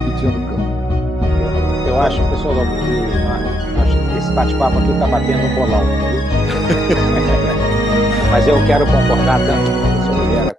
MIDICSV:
0, 0, Header, 1, 13, 480
1, 0, Start_track
1, 0, Tempo, 638298
1, 913, Time_signature, 4, 2, 24, 8
1, 7890, End_track
2, 0, Start_track
2, 0, Title_t, "Violin section"
2, 0, Program_c, 0, 48
2, 0, Note_on_c, 0, 87, 80
2, 673, Note_off_c, 0, 87, 0
2, 911, Note_on_c, 0, 87, 91
2, 1842, Note_off_c, 0, 87, 0
2, 1875, Note_on_c, 0, 94, 108
2, 2350, Note_on_c, 0, 92, 90
2, 2354, Note_off_c, 0, 94, 0
2, 2711, Note_off_c, 0, 92, 0
2, 2719, Note_on_c, 0, 90, 78
2, 2833, Note_on_c, 0, 89, 107
2, 2836, Note_off_c, 0, 90, 0
2, 3773, Note_off_c, 0, 89, 0
2, 3794, Note_on_c, 0, 95, 114
2, 4264, Note_off_c, 0, 95, 0
2, 4271, Note_on_c, 0, 94, 99
2, 4632, Note_off_c, 0, 94, 0
2, 4638, Note_on_c, 0, 92, 104
2, 4750, Note_on_c, 0, 87, 124
2, 4755, Note_off_c, 0, 92, 0
2, 5692, Note_off_c, 0, 87, 0
2, 5712, Note_on_c, 0, 94, 127
2, 6418, Note_off_c, 0, 94, 0
2, 6427, Note_on_c, 0, 92, 127
2, 6670, Note_off_c, 0, 92, 0
2, 6671, Note_on_c, 0, 90, 127
2, 7632, Note_off_c, 0, 90, 0
2, 7634, Note_on_c, 0, 87, 106
2, 7890, Note_off_c, 0, 87, 0
2, 7890, End_track
3, 0, Start_track
3, 0, Title_t, "Violin section"
3, 0, Program_c, 1, 48
3, 198, Note_on_c, 1, 75, 57
3, 201, Note_on_c, 1, 66, 54
3, 258, Note_off_c, 1, 75, 0
3, 261, Note_off_c, 1, 66, 0
3, 438, Note_on_c, 1, 66, 62
3, 438, Note_on_c, 1, 75, 57
3, 498, Note_off_c, 1, 66, 0
3, 498, Note_off_c, 1, 75, 0
3, 678, Note_on_c, 1, 66, 56
3, 680, Note_on_c, 1, 75, 59
3, 738, Note_off_c, 1, 66, 0
3, 741, Note_off_c, 1, 75, 0
3, 916, Note_on_c, 1, 75, 62
3, 919, Note_on_c, 1, 66, 63
3, 976, Note_off_c, 1, 75, 0
3, 979, Note_off_c, 1, 66, 0
3, 1156, Note_on_c, 1, 75, 55
3, 1157, Note_on_c, 1, 66, 55
3, 1216, Note_off_c, 1, 75, 0
3, 1217, Note_off_c, 1, 66, 0
3, 1394, Note_on_c, 1, 66, 55
3, 1396, Note_on_c, 1, 75, 60
3, 1454, Note_off_c, 1, 66, 0
3, 1456, Note_off_c, 1, 75, 0
3, 1635, Note_on_c, 1, 66, 59
3, 1635, Note_on_c, 1, 75, 60
3, 1695, Note_off_c, 1, 66, 0
3, 1695, Note_off_c, 1, 75, 0
3, 1875, Note_on_c, 1, 66, 68
3, 1876, Note_on_c, 1, 75, 63
3, 1936, Note_off_c, 1, 66, 0
3, 1936, Note_off_c, 1, 75, 0
3, 2114, Note_on_c, 1, 66, 59
3, 2116, Note_on_c, 1, 75, 61
3, 2174, Note_off_c, 1, 66, 0
3, 2176, Note_off_c, 1, 75, 0
3, 2351, Note_on_c, 1, 66, 64
3, 2352, Note_on_c, 1, 75, 60
3, 2411, Note_off_c, 1, 66, 0
3, 2412, Note_off_c, 1, 75, 0
3, 2593, Note_on_c, 1, 75, 64
3, 2595, Note_on_c, 1, 66, 62
3, 2654, Note_off_c, 1, 75, 0
3, 2655, Note_off_c, 1, 66, 0
3, 2829, Note_on_c, 1, 68, 64
3, 2830, Note_on_c, 1, 75, 67
3, 2889, Note_off_c, 1, 68, 0
3, 2890, Note_off_c, 1, 75, 0
3, 3069, Note_on_c, 1, 68, 62
3, 3071, Note_on_c, 1, 75, 57
3, 3130, Note_off_c, 1, 68, 0
3, 3131, Note_off_c, 1, 75, 0
3, 3308, Note_on_c, 1, 68, 63
3, 3310, Note_on_c, 1, 75, 63
3, 3368, Note_off_c, 1, 68, 0
3, 3370, Note_off_c, 1, 75, 0
3, 3550, Note_on_c, 1, 68, 60
3, 3550, Note_on_c, 1, 75, 66
3, 3610, Note_off_c, 1, 68, 0
3, 3610, Note_off_c, 1, 75, 0
3, 3791, Note_on_c, 1, 75, 70
3, 3792, Note_on_c, 1, 68, 72
3, 3851, Note_off_c, 1, 75, 0
3, 3852, Note_off_c, 1, 68, 0
3, 4030, Note_on_c, 1, 75, 69
3, 4032, Note_on_c, 1, 68, 71
3, 4091, Note_off_c, 1, 75, 0
3, 4092, Note_off_c, 1, 68, 0
3, 4274, Note_on_c, 1, 68, 73
3, 4275, Note_on_c, 1, 75, 73
3, 4334, Note_off_c, 1, 68, 0
3, 4335, Note_off_c, 1, 75, 0
3, 4511, Note_on_c, 1, 75, 71
3, 4513, Note_on_c, 1, 68, 70
3, 4571, Note_off_c, 1, 75, 0
3, 4573, Note_off_c, 1, 68, 0
3, 4746, Note_on_c, 1, 70, 82
3, 4746, Note_on_c, 1, 75, 87
3, 4806, Note_off_c, 1, 70, 0
3, 4806, Note_off_c, 1, 75, 0
3, 4987, Note_on_c, 1, 70, 75
3, 4990, Note_on_c, 1, 75, 73
3, 5047, Note_off_c, 1, 70, 0
3, 5050, Note_off_c, 1, 75, 0
3, 5227, Note_on_c, 1, 75, 81
3, 5228, Note_on_c, 1, 70, 80
3, 5287, Note_off_c, 1, 75, 0
3, 5288, Note_off_c, 1, 70, 0
3, 5469, Note_on_c, 1, 70, 82
3, 5469, Note_on_c, 1, 75, 86
3, 5529, Note_off_c, 1, 70, 0
3, 5530, Note_off_c, 1, 75, 0
3, 5709, Note_on_c, 1, 70, 90
3, 5711, Note_on_c, 1, 75, 85
3, 5769, Note_off_c, 1, 70, 0
3, 5771, Note_off_c, 1, 75, 0
3, 5952, Note_on_c, 1, 75, 83
3, 5955, Note_on_c, 1, 70, 87
3, 6012, Note_off_c, 1, 75, 0
3, 6015, Note_off_c, 1, 70, 0
3, 6193, Note_on_c, 1, 70, 82
3, 6193, Note_on_c, 1, 75, 86
3, 6253, Note_off_c, 1, 70, 0
3, 6254, Note_off_c, 1, 75, 0
3, 6439, Note_on_c, 1, 75, 81
3, 6440, Note_on_c, 1, 70, 89
3, 6499, Note_off_c, 1, 75, 0
3, 6500, Note_off_c, 1, 70, 0
3, 6677, Note_on_c, 1, 66, 91
3, 6678, Note_on_c, 1, 75, 95
3, 6737, Note_off_c, 1, 66, 0
3, 6738, Note_off_c, 1, 75, 0
3, 6913, Note_on_c, 1, 66, 81
3, 6914, Note_on_c, 1, 75, 75
3, 6973, Note_off_c, 1, 66, 0
3, 6974, Note_off_c, 1, 75, 0
3, 7156, Note_on_c, 1, 66, 76
3, 7156, Note_on_c, 1, 75, 78
3, 7216, Note_off_c, 1, 66, 0
3, 7216, Note_off_c, 1, 75, 0
3, 7394, Note_on_c, 1, 66, 71
3, 7395, Note_on_c, 1, 75, 75
3, 7454, Note_off_c, 1, 66, 0
3, 7455, Note_off_c, 1, 75, 0
3, 7635, Note_on_c, 1, 73, 74
3, 7636, Note_on_c, 1, 66, 73
3, 7695, Note_off_c, 1, 73, 0
3, 7696, Note_off_c, 1, 66, 0
3, 7890, End_track
4, 0, Start_track
4, 0, Title_t, "Viola section"
4, 0, Program_c, 2, 48
4, 0, Note_on_c, 2, 75, 93
4, 673, Note_off_c, 2, 75, 0
4, 912, Note_on_c, 2, 70, 80
4, 1136, Note_off_c, 2, 70, 0
4, 1152, Note_on_c, 2, 71, 73
4, 1392, Note_off_c, 2, 71, 0
4, 1396, Note_on_c, 2, 70, 70
4, 1634, Note_off_c, 2, 70, 0
4, 1635, Note_on_c, 2, 68, 76
4, 2339, Note_off_c, 2, 68, 0
4, 2353, Note_on_c, 2, 66, 77
4, 2823, Note_off_c, 2, 66, 0
4, 2833, Note_on_c, 2, 70, 96
4, 3073, Note_off_c, 2, 70, 0
4, 3076, Note_on_c, 2, 68, 71
4, 3313, Note_on_c, 2, 70, 87
4, 3314, Note_off_c, 2, 68, 0
4, 3792, Note_on_c, 2, 68, 76
4, 3793, Note_off_c, 2, 70, 0
4, 4030, Note_on_c, 2, 75, 85
4, 4033, Note_off_c, 2, 68, 0
4, 4271, Note_off_c, 2, 75, 0
4, 4274, Note_on_c, 2, 73, 95
4, 4753, Note_off_c, 2, 73, 0
4, 4755, Note_on_c, 2, 59, 109
4, 4989, Note_off_c, 2, 59, 0
4, 4989, Note_on_c, 2, 70, 91
4, 5226, Note_off_c, 2, 70, 0
4, 5232, Note_on_c, 2, 59, 98
4, 5468, Note_on_c, 2, 73, 102
4, 5472, Note_off_c, 2, 59, 0
4, 5707, Note_on_c, 2, 75, 114
4, 5710, Note_off_c, 2, 73, 0
4, 6190, Note_off_c, 2, 75, 0
4, 6193, Note_on_c, 2, 73, 112
4, 6428, Note_off_c, 2, 73, 0
4, 6433, Note_on_c, 2, 59, 110
4, 6670, Note_on_c, 2, 75, 127
4, 6673, Note_off_c, 2, 59, 0
4, 6907, Note_off_c, 2, 75, 0
4, 6907, Note_on_c, 2, 73, 104
4, 7149, Note_on_c, 2, 71, 100
4, 7150, Note_off_c, 2, 73, 0
4, 7391, Note_off_c, 2, 71, 0
4, 7394, Note_on_c, 2, 68, 86
4, 7632, Note_on_c, 2, 66, 71
4, 7633, Note_off_c, 2, 68, 0
4, 7890, Note_off_c, 2, 66, 0
4, 7890, End_track
5, 0, Start_track
5, 0, Title_t, "Analog synth pad"
5, 0, Program_c, 3, 89
5, 0, Note_on_c, 3, 47, 77
5, 0, Note_on_c, 3, 63, 81
5, 0, Note_on_c, 3, 75, 84
5, 0, Note_on_c, 3, 78, 85
5, 881, Note_off_c, 3, 75, 0
5, 882, Note_off_c, 3, 63, 0
5, 911, Note_off_c, 3, 47, 0
5, 917, Note_on_c, 3, 46, 77
5, 917, Note_on_c, 3, 63, 80
5, 919, Note_on_c, 3, 75, 81
5, 2805, Note_off_c, 3, 63, 0
5, 2833, Note_off_c, 3, 78, 0
5, 2835, Note_off_c, 3, 46, 0
5, 2838, Note_on_c, 3, 61, 80
5, 2840, Note_on_c, 3, 68, 86
5, 2841, Note_on_c, 3, 56, 84
5, 4726, Note_off_c, 3, 75, 0
5, 4755, Note_off_c, 3, 61, 0
5, 4756, Note_off_c, 3, 68, 0
5, 4757, Note_on_c, 3, 47, 85
5, 4757, Note_on_c, 3, 75, 86
5, 4758, Note_on_c, 3, 70, 85
5, 6670, Note_on_c, 3, 54, 91
5, 6671, Note_on_c, 3, 71, 90
5, 6675, Note_off_c, 3, 70, 0
5, 6677, Note_off_c, 3, 56, 0
5, 7632, Note_off_c, 3, 71, 0
5, 7633, Note_on_c, 3, 61, 90
5, 7633, Note_on_c, 3, 70, 86
5, 7635, Note_off_c, 3, 47, 0
5, 7890, Note_off_c, 3, 54, 0
5, 7890, Note_off_c, 3, 61, 0
5, 7890, Note_off_c, 3, 70, 0
5, 7890, Note_off_c, 3, 75, 0
5, 7890, End_track
6, 0, Start_track
6, 0, Title_t, "French horn section"
6, 0, Program_c, 4, 60
6, 0, Note_on_c, 4, 47, 94
6, 0, Note_on_c, 4, 63, 91
6, 644, Note_off_c, 4, 47, 0
6, 644, Note_off_c, 4, 63, 0
6, 912, Note_on_c, 4, 46, 87
6, 914, Note_on_c, 4, 63, 79
6, 2802, Note_off_c, 4, 46, 0
6, 2836, Note_on_c, 4, 61, 89
6, 4723, Note_off_c, 4, 63, 0
6, 4724, Note_off_c, 4, 61, 0
6, 4752, Note_on_c, 4, 70, 111
6, 4753, Note_on_c, 4, 63, 99
6, 6642, Note_off_c, 4, 70, 0
6, 6668, Note_on_c, 4, 59, 109
6, 7504, Note_off_c, 4, 59, 0
6, 7504, Note_off_c, 4, 63, 0
6, 7632, Note_on_c, 4, 61, 94
6, 7633, Note_on_c, 4, 58, 90
6, 7890, Note_off_c, 4, 58, 0
6, 7890, Note_off_c, 4, 61, 0
6, 7890, End_track
7, 0, Start_track
7, 0, Title_t, "Cello section"
7, 0, Program_c, 5, 48
7, 0, Note_on_c, 5, 51, 70
7, 673, Note_off_c, 5, 51, 0
7, 915, Note_on_c, 5, 51, 81
7, 1844, Note_off_c, 5, 51, 0
7, 1871, Note_on_c, 5, 58, 86
7, 2352, Note_off_c, 5, 58, 0
7, 2355, Note_on_c, 5, 56, 83
7, 2712, Note_on_c, 5, 54, 81
7, 2714, Note_off_c, 5, 56, 0
7, 2830, Note_off_c, 5, 54, 0
7, 2836, Note_on_c, 5, 53, 90
7, 3791, Note_on_c, 5, 59, 111
7, 3794, Note_off_c, 5, 53, 0
7, 4272, Note_off_c, 5, 59, 0
7, 4274, Note_on_c, 5, 58, 93
7, 4632, Note_on_c, 5, 56, 96
7, 4633, Note_off_c, 5, 58, 0
7, 4752, Note_off_c, 5, 56, 0
7, 4753, Note_on_c, 5, 51, 112
7, 5694, Note_off_c, 5, 51, 0
7, 5715, Note_on_c, 5, 58, 127
7, 6432, Note_on_c, 5, 56, 114
7, 6434, Note_off_c, 5, 58, 0
7, 6672, Note_on_c, 5, 54, 127
7, 6673, Note_off_c, 5, 56, 0
7, 7613, Note_off_c, 5, 54, 0
7, 7632, Note_on_c, 5, 51, 95
7, 7890, Note_off_c, 5, 51, 0
7, 7890, End_track
8, 0, Start_track
8, 0, Title_t, "Trombone section"
8, 0, Program_c, 6, 61
8, 0, Note_on_c, 6, 51, 104
8, 0, Note_on_c, 6, 54, 86
8, 645, Note_off_c, 6, 51, 0
8, 921, Note_on_c, 6, 51, 82
8, 2802, Note_off_c, 6, 54, 0
8, 2841, Note_on_c, 6, 56, 89
8, 4727, Note_off_c, 6, 51, 0
8, 4745, Note_on_c, 6, 51, 100
8, 6545, Note_off_c, 6, 56, 0
8, 6673, Note_on_c, 6, 54, 115
8, 7890, Note_off_c, 6, 51, 0
8, 7890, Note_off_c, 6, 54, 0
8, 7890, End_track
9, 0, Start_track
9, 0, Title_t, "Analog synth bass"
9, 0, Program_c, 7, 38
9, 0, Note_on_c, 7, 47, 73
9, 95, Note_off_c, 7, 47, 0
9, 191, Note_on_c, 7, 59, 66
9, 335, Note_off_c, 7, 59, 0
9, 433, Note_on_c, 7, 47, 89
9, 577, Note_off_c, 7, 47, 0
9, 671, Note_on_c, 7, 47, 74
9, 816, Note_off_c, 7, 47, 0
9, 913, Note_on_c, 7, 39, 99
9, 1057, Note_off_c, 7, 39, 0
9, 1154, Note_on_c, 7, 39, 68
9, 1298, Note_off_c, 7, 39, 0
9, 1392, Note_on_c, 7, 39, 69
9, 1536, Note_off_c, 7, 39, 0
9, 1633, Note_on_c, 7, 39, 96
9, 1777, Note_off_c, 7, 39, 0
9, 1877, Note_on_c, 7, 39, 78
9, 2020, Note_off_c, 7, 39, 0
9, 2118, Note_on_c, 7, 51, 63
9, 2260, Note_off_c, 7, 51, 0
9, 2354, Note_on_c, 7, 39, 99
9, 2498, Note_off_c, 7, 39, 0
9, 2596, Note_on_c, 7, 39, 73
9, 2739, Note_off_c, 7, 39, 0
9, 2836, Note_on_c, 7, 37, 104
9, 2979, Note_off_c, 7, 37, 0
9, 3077, Note_on_c, 7, 37, 72
9, 3220, Note_off_c, 7, 37, 0
9, 3313, Note_on_c, 7, 37, 68
9, 3457, Note_off_c, 7, 37, 0
9, 3553, Note_on_c, 7, 37, 110
9, 3697, Note_off_c, 7, 37, 0
9, 3791, Note_on_c, 7, 37, 76
9, 3936, Note_off_c, 7, 37, 0
9, 4034, Note_on_c, 7, 49, 65
9, 4177, Note_off_c, 7, 49, 0
9, 4273, Note_on_c, 7, 37, 95
9, 4417, Note_off_c, 7, 37, 0
9, 4512, Note_on_c, 7, 37, 74
9, 4656, Note_off_c, 7, 37, 0
9, 4751, Note_on_c, 7, 44, 110
9, 4896, Note_off_c, 7, 44, 0
9, 4992, Note_on_c, 7, 44, 77
9, 5136, Note_off_c, 7, 44, 0
9, 5231, Note_on_c, 7, 44, 77
9, 5376, Note_off_c, 7, 44, 0
9, 5474, Note_on_c, 7, 44, 108
9, 5617, Note_off_c, 7, 44, 0
9, 5714, Note_on_c, 7, 44, 85
9, 5858, Note_off_c, 7, 44, 0
9, 5956, Note_on_c, 7, 56, 77
9, 6099, Note_off_c, 7, 56, 0
9, 6196, Note_on_c, 7, 44, 107
9, 6339, Note_off_c, 7, 44, 0
9, 6433, Note_on_c, 7, 44, 81
9, 6577, Note_off_c, 7, 44, 0
9, 6676, Note_on_c, 7, 47, 114
9, 6819, Note_off_c, 7, 47, 0
9, 6918, Note_on_c, 7, 47, 78
9, 7060, Note_off_c, 7, 47, 0
9, 7156, Note_on_c, 7, 47, 76
9, 7299, Note_off_c, 7, 47, 0
9, 7395, Note_on_c, 7, 47, 118
9, 7539, Note_off_c, 7, 47, 0
9, 7637, Note_on_c, 7, 39, 77
9, 7780, Note_off_c, 7, 39, 0
9, 7890, End_track
10, 0, Start_track
10, 0, Title_t, "Double bass section"
10, 0, Program_c, 8, 48
10, 0, Note_on_c, 8, 35, 78
10, 377, Note_off_c, 8, 35, 0
10, 433, Note_on_c, 8, 35, 79
10, 856, Note_off_c, 8, 35, 0
10, 914, Note_on_c, 8, 39, 75
10, 1337, Note_off_c, 8, 39, 0
10, 1393, Note_on_c, 8, 39, 71
10, 1816, Note_off_c, 8, 39, 0
10, 1877, Note_on_c, 8, 39, 78
10, 2298, Note_off_c, 8, 39, 0
10, 2357, Note_on_c, 8, 39, 84
10, 2778, Note_off_c, 8, 39, 0
10, 2838, Note_on_c, 8, 37, 77
10, 3259, Note_off_c, 8, 37, 0
10, 3314, Note_on_c, 8, 37, 74
10, 3737, Note_off_c, 8, 37, 0
10, 3795, Note_on_c, 8, 37, 91
10, 4217, Note_off_c, 8, 37, 0
10, 4276, Note_on_c, 8, 37, 85
10, 4698, Note_off_c, 8, 37, 0
10, 4756, Note_on_c, 8, 32, 93
10, 5178, Note_off_c, 8, 32, 0
10, 5233, Note_on_c, 8, 32, 103
10, 5656, Note_off_c, 8, 32, 0
10, 5714, Note_on_c, 8, 32, 108
10, 6137, Note_off_c, 8, 32, 0
10, 6194, Note_on_c, 8, 32, 115
10, 6617, Note_off_c, 8, 32, 0
10, 6677, Note_on_c, 8, 35, 120
10, 7098, Note_off_c, 8, 35, 0
10, 7154, Note_on_c, 8, 35, 91
10, 7577, Note_off_c, 8, 35, 0
10, 7638, Note_on_c, 8, 39, 91
10, 7890, Note_off_c, 8, 39, 0
10, 7890, End_track
11, 0, Start_track
11, 0, Title_t, "Sub bass"
11, 0, Program_c, 10, 38
11, 0, Note_on_c, 10, 35, 82
11, 912, Note_on_c, 10, 27, 78
11, 923, Note_off_c, 10, 35, 0
11, 2832, Note_on_c, 10, 37, 83
11, 2844, Note_off_c, 10, 27, 0
11, 4755, Note_on_c, 10, 32, 89
11, 4766, Note_off_c, 10, 37, 0
11, 6674, Note_on_c, 10, 35, 87
11, 6686, Note_off_c, 10, 32, 0
11, 7635, Note_on_c, 10, 27, 85
11, 7646, Note_off_c, 10, 35, 0
11, 7890, Note_off_c, 10, 27, 0
11, 7890, End_track
12, 0, Start_track
12, 0, Title_t, "Swell"
12, 0, Program_c, 11, 103
12, 6672, Note_on_c, 11, 60, 88
12, 7890, Note_off_c, 11, 60, 0
12, 7890, End_track
13, 0, Start_track
13, 0, Title_t, "Taiko and cinematic ensemble drums"
13, 192, Note_on_c, 9, 45, 79
13, 267, Note_off_c, 9, 45, 0
13, 434, Note_on_c, 9, 48, 85
13, 509, Note_off_c, 9, 48, 0
13, 675, Note_on_c, 9, 43, 90
13, 750, Note_off_c, 9, 43, 0
13, 916, Note_on_c, 9, 41, 104
13, 991, Note_off_c, 9, 41, 0
13, 1635, Note_on_c, 9, 41, 87
13, 1710, Note_off_c, 9, 41, 0
13, 2356, Note_on_c, 9, 41, 76
13, 2431, Note_off_c, 9, 41, 0
13, 2837, Note_on_c, 9, 41, 106
13, 2912, Note_off_c, 9, 41, 0
13, 3559, Note_on_c, 9, 41, 85
13, 3634, Note_off_c, 9, 41, 0
13, 4275, Note_on_c, 9, 41, 79
13, 4350, Note_off_c, 9, 41, 0
13, 4752, Note_on_c, 9, 41, 113
13, 4827, Note_off_c, 9, 41, 0
13, 5476, Note_on_c, 9, 41, 94
13, 5551, Note_off_c, 9, 41, 0
13, 6194, Note_on_c, 9, 41, 80
13, 6269, Note_off_c, 9, 41, 0
13, 6674, Note_on_c, 9, 41, 114
13, 6750, Note_off_c, 9, 41, 0
13, 7398, Note_on_c, 9, 41, 87
13, 7474, Note_off_c, 9, 41, 0
13, 7890, End_track
0, 0, End_of_file